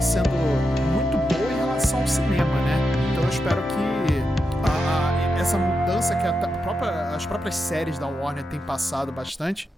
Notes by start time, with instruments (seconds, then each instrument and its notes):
Already playing: fingered electric bass A#1, steel-string acoustic guitar A#2 A#3 D4 A#4, analog synth pad D3 F3 A#3 F4, grand piano C#4 D4 F4 A#4
0.01 soft synth lead E5
0.24 fingered electric bass C2, steel-string acoustic guitar C3, grand piano C3 C4 D4 D#4 G4 D5, analog synth pad G3 C4 E4, kick, ride
0.31 grand piano E4
0.77 steel-string acoustic guitar D4, ride
1.30 grand piano C4 D4 E4 G4 E5, steel-string acoustic guitar G4, snare, ride
1.84 fingered electric bass C2, steel-string acoustic guitar D4, kick, ride
2.38 fingered electric bass C2, grand piano C4 D4 E4 G4 C5, steel-string acoustic guitar E4, high tom
2.94 steel-string acoustic guitar G4, mid tom
3.23 mid tom
3.50 grand piano C4 D4 E4 G4 D5, steel-string acoustic guitar E4, mid tom
4.08 fingered electric bass G1, steel-string acoustic guitar G4, floor tom
4.37 floor tom
4.64 fingered electric bass F1, grand piano F2 A3 C4 F4, analog synth pad C3 F3 A3 F4, steel-string acoustic guitar F3, soft synth lead F5, kick, crash
4.68 steel-string acoustic guitar C4 F4, grand piano C5
4.76 steel-string acoustic guitar A4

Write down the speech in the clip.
sendo muito boa em relação ao cinema, né? Então eu espero que a- a- essa mudança que a própria- as próprias séries da Warner têm passado bastante